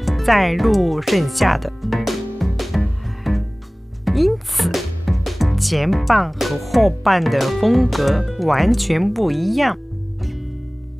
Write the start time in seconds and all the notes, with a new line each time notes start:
0.08 D2, kick, closed hi-hat
0.59 D2, kick
0.74 closed hi-hat
1.08 snare
1.41 B2, kick, closed hi-hat
1.93 A#2, cross-stick
2.07 snare, closed hi-hat
2.41 F#2, kick
2.59 snare
2.74 G#2, kick
3.26 G#2, kick
4.07 F#2, kick
4.59 F2, cross-stick
4.74 snare
5.08 F#2, kick
5.26 snare
5.41 D2, kick, closed hi-hat
5.93 D2, kick
6.07 closed hi-hat
6.41 snare
6.74 B2, kick, closed hi-hat
7.26 A#2, cross-stick
7.41 snare, closed hi-hat
7.74 F#2, kick
7.93 snare
8.08 G#2, kick, closed hi-hat
8.60 G#2, kick
8.74 closed hi-hat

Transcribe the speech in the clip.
再录剩下的，因此前半和后半的風格完全不一樣。